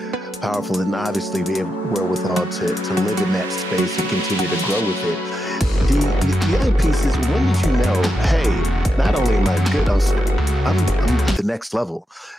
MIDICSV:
0, 0, Header, 1, 8, 480
1, 0, Start_track
1, 0, Key_signature, 3, "minor"
1, 0, Tempo, 405405
1, 879, Time_signature, 4, 2, 24, 8
1, 13460, End_track
2, 0, Start_track
2, 0, Title_t, "Synth pluck"
2, 0, Program_c, 0, 84
2, 159, Note_on_c, 0, 59, 77
2, 159, Note_on_c, 0, 71, 91
2, 792, Note_off_c, 0, 59, 0
2, 792, Note_off_c, 0, 71, 0
2, 2799, Note_on_c, 0, 54, 69
2, 2799, Note_on_c, 0, 66, 90
2, 3432, Note_off_c, 0, 54, 0
2, 3432, Note_off_c, 0, 66, 0
2, 3517, Note_on_c, 0, 54, 73
2, 3517, Note_on_c, 0, 66, 81
2, 3741, Note_off_c, 0, 54, 0
2, 3741, Note_off_c, 0, 66, 0
2, 3757, Note_on_c, 0, 54, 71
2, 3758, Note_on_c, 0, 66, 93
2, 4391, Note_off_c, 0, 54, 0
2, 4391, Note_off_c, 0, 66, 0
2, 4478, Note_on_c, 0, 54, 72
2, 4478, Note_on_c, 0, 66, 84
2, 4701, Note_off_c, 0, 54, 0
2, 4701, Note_off_c, 0, 66, 0
2, 4719, Note_on_c, 0, 54, 75
2, 4719, Note_on_c, 0, 66, 101
2, 5182, Note_off_c, 0, 54, 0
2, 5182, Note_off_c, 0, 66, 0
2, 5197, Note_on_c, 0, 54, 77
2, 5197, Note_on_c, 0, 66, 102
2, 5660, Note_off_c, 0, 54, 0
2, 5660, Note_off_c, 0, 66, 0
2, 13460, End_track
3, 0, Start_track
3, 0, Title_t, "Analog synth pad"
3, 0, Program_c, 1, 89
3, 0, Note_on_c, 1, 54, 79
3, 0, Note_on_c, 1, 57, 73
3, 0, Note_on_c, 1, 61, 74
3, 0, Note_on_c, 1, 69, 90
3, 2761, Note_off_c, 1, 69, 0
3, 2797, Note_on_c, 1, 71, 88
3, 6591, Note_off_c, 1, 61, 0
3, 6592, Note_off_c, 1, 54, 0
3, 6592, Note_off_c, 1, 57, 0
3, 6600, Note_off_c, 1, 71, 0
3, 6638, Note_on_c, 1, 49, 84
3, 6638, Note_on_c, 1, 54, 72
3, 6638, Note_on_c, 1, 57, 75
3, 6638, Note_on_c, 1, 66, 93
3, 13460, Note_off_c, 1, 49, 0
3, 13460, Note_off_c, 1, 54, 0
3, 13460, Note_off_c, 1, 57, 0
3, 13460, Note_off_c, 1, 66, 0
3, 13460, End_track
4, 0, Start_track
4, 0, Title_t, "Detuned saw bass"
4, 0, Program_c, 2, 39
4, 7357, Note_on_c, 2, 42, 96
4, 7708, Note_off_c, 2, 42, 0
4, 8449, Note_on_c, 2, 37, 96
4, 8781, Note_off_c, 2, 37, 0
4, 8798, Note_on_c, 2, 42, 97
4, 9021, Note_off_c, 2, 42, 0
4, 9278, Note_on_c, 2, 42, 93
4, 9629, Note_off_c, 2, 42, 0
4, 9650, Note_on_c, 2, 33, 98
4, 10109, Note_off_c, 2, 33, 0
4, 10129, Note_on_c, 2, 28, 106
4, 10461, Note_off_c, 2, 28, 0
4, 11198, Note_on_c, 2, 42, 96
4, 11549, Note_off_c, 2, 42, 0
4, 12290, Note_on_c, 2, 37, 97
4, 12621, Note_off_c, 2, 37, 0
4, 12637, Note_on_c, 2, 42, 99
4, 12861, Note_off_c, 2, 42, 0
4, 13118, Note_on_c, 2, 37, 95
4, 13341, Note_off_c, 2, 37, 0
4, 13460, End_track
5, 0, Start_track
5, 0, Title_t, "Wobble bass"
5, 0, Program_c, 3, 39
5, 6638, Note_on_c, 3, 30, 96
5, 7341, Note_off_c, 3, 30, 0
5, 7730, Note_on_c, 3, 31, 94
5, 7949, Note_off_c, 3, 31, 0
5, 7970, Note_on_c, 3, 30, 94
5, 8429, Note_off_c, 3, 30, 0
5, 9039, Note_on_c, 3, 30, 104
5, 9262, Note_off_c, 3, 30, 0
5, 10479, Note_on_c, 3, 30, 97
5, 11181, Note_off_c, 3, 30, 0
5, 11571, Note_on_c, 3, 31, 95
5, 11789, Note_off_c, 3, 31, 0
5, 11811, Note_on_c, 3, 30, 94
5, 12269, Note_off_c, 3, 30, 0
5, 12879, Note_on_c, 3, 30, 103
5, 13102, Note_off_c, 3, 30, 0
5, 13359, Note_on_c, 3, 33, 102
5, 13460, Note_off_c, 3, 33, 0
5, 13460, End_track
6, 0, Start_track
6, 0, Title_t, "Impact"
6, 0, Program_c, 4, 103
6, 6638, Note_on_c, 4, 60, 76
6, 8559, Note_off_c, 4, 60, 0
6, 13460, End_track
7, 0, Start_track
7, 0, Title_t, "Riser"
7, 0, Program_c, 5, 103
7, 0, Note_on_c, 5, 60, 81
7, 5679, Note_off_c, 5, 60, 0
7, 13460, End_track
8, 0, Start_track
8, 0, Title_t, "Drums"
8, 399, Note_on_c, 9, 42, 77
8, 517, Note_off_c, 9, 42, 0
8, 638, Note_on_c, 9, 42, 55
8, 757, Note_off_c, 9, 42, 0
8, 878, Note_on_c, 9, 42, 83
8, 996, Note_off_c, 9, 42, 0
8, 1250, Note_on_c, 9, 42, 54
8, 1358, Note_off_c, 9, 42, 0
8, 1358, Note_on_c, 9, 42, 82
8, 1476, Note_off_c, 9, 42, 0
8, 1598, Note_on_c, 9, 42, 52
8, 1717, Note_off_c, 9, 42, 0
8, 1729, Note_on_c, 9, 42, 50
8, 1838, Note_off_c, 9, 42, 0
8, 1838, Note_on_c, 9, 42, 79
8, 1957, Note_off_c, 9, 42, 0
8, 2318, Note_on_c, 9, 42, 74
8, 2437, Note_off_c, 9, 42, 0
8, 2558, Note_on_c, 9, 42, 51
8, 2677, Note_off_c, 9, 42, 0
8, 2798, Note_on_c, 9, 42, 77
8, 2916, Note_off_c, 9, 42, 0
8, 3169, Note_on_c, 9, 42, 53
8, 3278, Note_off_c, 9, 42, 0
8, 3278, Note_on_c, 9, 42, 76
8, 3397, Note_off_c, 9, 42, 0
8, 3518, Note_on_c, 9, 42, 52
8, 3637, Note_off_c, 9, 42, 0
8, 3649, Note_on_c, 9, 42, 50
8, 3758, Note_off_c, 9, 42, 0
8, 3758, Note_on_c, 9, 42, 76
8, 3876, Note_off_c, 9, 42, 0
8, 4238, Note_on_c, 9, 42, 75
8, 4356, Note_off_c, 9, 42, 0
8, 4478, Note_on_c, 9, 42, 53
8, 4596, Note_off_c, 9, 42, 0
8, 4718, Note_on_c, 9, 42, 77
8, 4836, Note_off_c, 9, 42, 0
8, 5089, Note_on_c, 9, 42, 55
8, 5198, Note_off_c, 9, 42, 0
8, 5198, Note_on_c, 9, 42, 74
8, 5317, Note_off_c, 9, 42, 0
8, 5438, Note_on_c, 9, 42, 53
8, 5557, Note_off_c, 9, 42, 0
8, 5570, Note_on_c, 9, 42, 51
8, 5688, Note_off_c, 9, 42, 0
8, 6638, Note_on_c, 9, 36, 127
8, 6638, Note_on_c, 9, 42, 86
8, 6638, Note_on_c, 9, 49, 106
8, 6756, Note_off_c, 9, 36, 0
8, 6757, Note_off_c, 9, 42, 0
8, 6757, Note_off_c, 9, 49, 0
8, 6878, Note_on_c, 9, 36, 61
8, 6996, Note_off_c, 9, 36, 0
8, 7010, Note_on_c, 9, 42, 59
8, 7118, Note_off_c, 9, 42, 0
8, 7118, Note_on_c, 9, 42, 82
8, 7236, Note_off_c, 9, 42, 0
8, 7358, Note_on_c, 9, 42, 56
8, 7477, Note_off_c, 9, 42, 0
8, 7490, Note_on_c, 9, 37, 62
8, 7490, Note_on_c, 9, 42, 56
8, 7598, Note_off_c, 9, 42, 0
8, 7598, Note_on_c, 9, 38, 119
8, 7598, Note_on_c, 9, 39, 91
8, 7598, Note_on_c, 9, 42, 79
8, 7608, Note_off_c, 9, 37, 0
8, 7717, Note_off_c, 9, 38, 0
8, 7717, Note_off_c, 9, 39, 0
8, 7717, Note_off_c, 9, 42, 0
8, 7838, Note_on_c, 9, 36, 114
8, 7956, Note_off_c, 9, 36, 0
8, 8079, Note_on_c, 9, 42, 78
8, 8197, Note_off_c, 9, 42, 0
8, 8210, Note_on_c, 9, 37, 82
8, 8319, Note_on_c, 9, 42, 53
8, 8329, Note_off_c, 9, 37, 0
8, 8437, Note_off_c, 9, 42, 0
8, 8559, Note_on_c, 9, 42, 81
8, 8677, Note_off_c, 9, 42, 0
8, 8930, Note_on_c, 9, 42, 53
8, 9039, Note_off_c, 9, 42, 0
8, 9039, Note_on_c, 9, 42, 85
8, 9157, Note_off_c, 9, 42, 0
8, 9170, Note_on_c, 9, 37, 62
8, 9279, Note_on_c, 9, 42, 55
8, 9289, Note_off_c, 9, 37, 0
8, 9397, Note_off_c, 9, 42, 0
8, 9410, Note_on_c, 9, 37, 57
8, 9410, Note_on_c, 9, 42, 52
8, 9519, Note_off_c, 9, 42, 0
8, 9519, Note_on_c, 9, 38, 117
8, 9519, Note_on_c, 9, 39, 94
8, 9519, Note_on_c, 9, 42, 78
8, 9528, Note_off_c, 9, 37, 0
8, 9637, Note_off_c, 9, 38, 0
8, 9637, Note_off_c, 9, 39, 0
8, 9637, Note_off_c, 9, 42, 0
8, 9758, Note_on_c, 9, 36, 119
8, 9759, Note_on_c, 9, 37, 54
8, 9877, Note_off_c, 9, 36, 0
8, 9877, Note_off_c, 9, 37, 0
8, 9998, Note_on_c, 9, 42, 81
8, 10117, Note_off_c, 9, 42, 0
8, 10238, Note_on_c, 9, 42, 52
8, 10357, Note_off_c, 9, 42, 0
8, 10479, Note_on_c, 9, 36, 127
8, 10479, Note_on_c, 9, 42, 80
8, 10597, Note_off_c, 9, 36, 0
8, 10597, Note_off_c, 9, 42, 0
8, 10719, Note_on_c, 9, 36, 65
8, 10837, Note_off_c, 9, 36, 0
8, 10850, Note_on_c, 9, 42, 55
8, 10959, Note_off_c, 9, 42, 0
8, 10959, Note_on_c, 9, 42, 81
8, 11077, Note_off_c, 9, 42, 0
8, 11199, Note_on_c, 9, 42, 55
8, 11317, Note_off_c, 9, 42, 0
8, 11330, Note_on_c, 9, 37, 61
8, 11330, Note_on_c, 9, 42, 53
8, 11439, Note_off_c, 9, 42, 0
8, 11439, Note_on_c, 9, 38, 125
8, 11439, Note_on_c, 9, 39, 91
8, 11439, Note_on_c, 9, 42, 74
8, 11448, Note_off_c, 9, 37, 0
8, 11557, Note_off_c, 9, 38, 0
8, 11557, Note_off_c, 9, 39, 0
8, 11557, Note_off_c, 9, 42, 0
8, 11679, Note_on_c, 9, 36, 120
8, 11797, Note_off_c, 9, 36, 0
8, 11919, Note_on_c, 9, 42, 72
8, 12038, Note_off_c, 9, 42, 0
8, 12050, Note_on_c, 9, 37, 76
8, 12159, Note_on_c, 9, 42, 51
8, 12169, Note_off_c, 9, 37, 0
8, 12277, Note_off_c, 9, 42, 0
8, 12398, Note_on_c, 9, 42, 78
8, 12517, Note_off_c, 9, 42, 0
8, 12769, Note_on_c, 9, 42, 53
8, 12878, Note_off_c, 9, 42, 0
8, 12878, Note_on_c, 9, 42, 74
8, 12996, Note_off_c, 9, 42, 0
8, 13009, Note_on_c, 9, 37, 62
8, 13117, Note_on_c, 9, 42, 52
8, 13127, Note_off_c, 9, 37, 0
8, 13235, Note_off_c, 9, 42, 0
8, 13248, Note_on_c, 9, 37, 59
8, 13248, Note_on_c, 9, 42, 52
8, 13356, Note_off_c, 9, 42, 0
8, 13356, Note_on_c, 9, 38, 126
8, 13356, Note_on_c, 9, 39, 85
8, 13356, Note_on_c, 9, 42, 77
8, 13367, Note_off_c, 9, 37, 0
8, 13460, Note_off_c, 9, 38, 0
8, 13460, Note_off_c, 9, 39, 0
8, 13460, Note_off_c, 9, 42, 0
8, 13460, End_track
0, 0, End_of_file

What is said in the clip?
powerful, and obviously be able wherewithal to to live in that space and continue to grow with it. The the, the other piece is when did you know? Hey, not only am I good, I'm I'm I'm the next level.